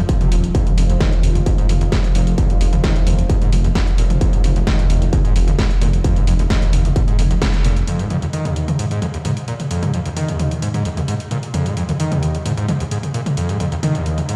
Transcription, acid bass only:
0.09 F2
0.21 C3
0.32 A#2
0.55 F2
0.67 G#2
0.78 F2
0.90 D#2
1.01 D#3
1.12 D#2
1.35 F2
1.46 G#2
1.58 G#2
1.69 F2
1.81 D#2
1.92 G#2
2.15 A#2
2.38 F2
2.50 G#2
2.61 F2
2.73 D#2
2.84 D#3
2.96 D#2
3.19 F2
3.30 G#2
3.41 G#2
3.52 F2
3.64 D#2
3.75 G#2
3.98 A#2
4.21 F2
4.33 G#2
4.44 F2
4.56 D#2
4.67 D#3
4.79 D#2
5.02 F2
5.13 G#2
5.25 G#2
5.36 F2
5.48 D#2
5.59 G#2
5.81 A#2
6.04 F2
6.16 G#2
6.27 F2
6.39 D#2
6.50 D#3
6.62 D#2
6.85 F2
6.96 G#2
7.08 G#2
7.19 F2
7.31 D#2
7.42 G#2
7.65 A#2
7.88 F2
7.99 G#2
8.10 F2
8.22 D#2
8.33 D#3
8.45 D#2
8.68 F2
8.79 G#2
8.91 G#2
9.02 F2
9.14 D#2
9.25 G#2
9.48 A#2
9.71 F2
9.83 G#2
9.94 F2
10.06 D#2
10.17 D#3
10.29 D#2
10.51 F2
10.62 G#2
10.74 G#2
10.85 F2
10.97 D#2
11.08 G#2
11.31 A#2
11.54 F2
11.66 G#2
11.77 F2
11.89 D#2
12.00 D#3
12.12 D#2
12.35 F2
12.46 G#2
12.58 G#2
12.69 F2
12.80 D#2
12.91 G#2
13.14 A#2
13.37 F2
13.49 G#2
13.60 F2
13.72 D#2
13.83 D#3
13.95 D#2
14.18 F2
14.29 G#2

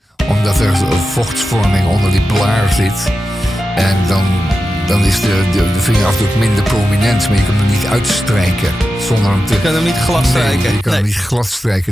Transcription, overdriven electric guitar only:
0.21 C3
0.56 D#3
0.93 D#3
1.28 G3
1.63 C3
1.99 F4
2.36 C4
2.72 A#2
3.07 A#2
3.43 D3
3.80 D3
4.15 A#3
4.51 D4
4.88 F4
5.23 D4
5.59 D3
5.93 C3 D#3 G3 C4 G4
7.01 C3 D#3 G3 C4 G4
7.37 C3 F3 G#3 C4 F4
8.44 A#2 D3 A#3 D4 F4
9.51 A#2 D3 A#3 D4 F4
10.58 A#2 D3 A#3 D4 F4

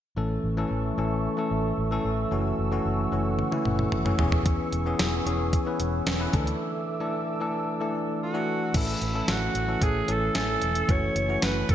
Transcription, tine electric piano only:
0.17 E3 A3 C#4 A4
0.57 E3 A3 C#4 A4
0.98 E3 A3 C#4 A4
1.37 E3 A3 C#4 A4
1.91 E3 A3 C#4 A4
2.31 E3 A3 C#4 F#4
2.72 E3 A3 C#4 F#4
3.12 E3 A3 C#4 F#4
3.52 E3 A3 C#4 E4
4.05 E3 A3 C#4 F#4
4.19 E3 B3 C#4 G#4
4.86 E3 B3 C#4 G#4
5.26 E3 B3 C#4 G#4
5.66 E3 B3 C#4 B4
6.20 E3 B3 C#4 B4
6.33 D3 A3 D4 A4
6.39 E3
7.00 E3 A3 D4 A4
7.40 E3 A3 D4 A4
7.80 E3 A3 D4 A4
8.34 E3 A3 D4 F#4
8.74 E3 A3 C#4 A4
9.14 E3 A3 C#4 A4
9.68 E3 A3 C#4 A4
10.08 E3 A3 C#4 A4
10.35 E3 A3 C#4 G#5
10.88 E3 A3 C#4 F#4
11.29 E3 A3 C#4 F#4

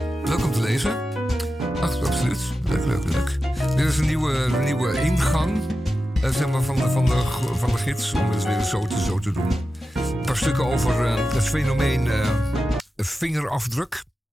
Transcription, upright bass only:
Already playing: D#2
0.38 A#2
0.84 G#2
1.29 D#2
1.75 C#2
2.20 B1
2.66 A#1
3.11 C#2
3.57 C2
4.03 A#1
4.48 G#1
4.94 C2
5.40 E2
5.86 G#2
6.31 C#3
6.47 C3
6.62 G#2
6.77 C3
7.23 A#2
7.68 G#2
8.14 F#2
8.59 F2
9.05 G#2
9.50 D#2
9.96 C#2
10.12 A#1
10.27 G#1
10.41 C2
10.87 A#1
11.32 G#1
11.78 C#2
12.23 B1
12.69 A#1

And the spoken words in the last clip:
leuk om te lezen. Ach, absoluut. Leuk, leuk, leuk. Dit is een nieuwe, nieuwe ingang eh, zeg maar, van, de, van, de, van de gids om het weer zo te, zo te doen. Een paar stukken over eh, het fenomeen eh, vingerafdruk.